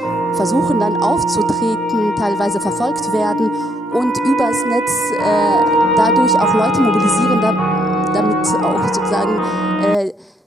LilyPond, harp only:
\new Staff \with { instrumentName = "Harp" } { \time 4/4 \key ees \minor \tempo 4 = 48 <bes,, bes, ees' f'>16 ees'16 bes16 f'16 ees'16 bes16 f'16 ees'16 bes,16 d'16 bes16 f'16 d'16 bes16 f'16 d'16 | <ees,, ees,>8 <ges bes ees'>8 <ees,, ees,>8 <ges bes ees'>8 <ees,, ees,>8 <ges bes ees'>8 <ees,, ees,>8 <ges bes ees'>8 | }